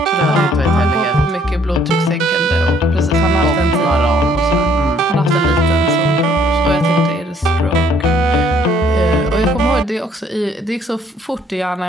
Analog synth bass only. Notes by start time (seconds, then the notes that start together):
0.21 D3
0.53 D2
0.66 E2
1.14 D3
1.44 B1
1.89 E3
2.51 E2
2.81 E2
3.12 D2
3.59 D2
3.90 D2
4.34 A1
4.66 B1
5.14 D3
5.44 D2
5.58 E2
6.05 D3
6.36 B1
6.81 E3
7.42 E2
7.73 E2
8.03 D2
8.51 D2
8.82 D2
9.25 A1
9.57 B1